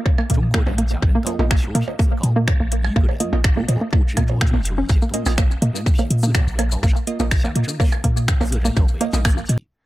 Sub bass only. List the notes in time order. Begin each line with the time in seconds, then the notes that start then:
0.30 A#2
0.67 A#1
1.02 A#1
1.39 A#1
1.75 A#2
2.23 A#2
2.60 A#1
2.96 A#1
3.33 A#1
3.69 A#2
4.17 A#2
4.54 F1
4.89 A#1
5.26 A#1
5.62 A#2
6.10 A#2
6.47 A#1
6.83 A#1
7.20 A#1
7.56 A#2
8.04 A#2
8.41 A#1
8.77 A#1
9.14 A#1
9.49 A#2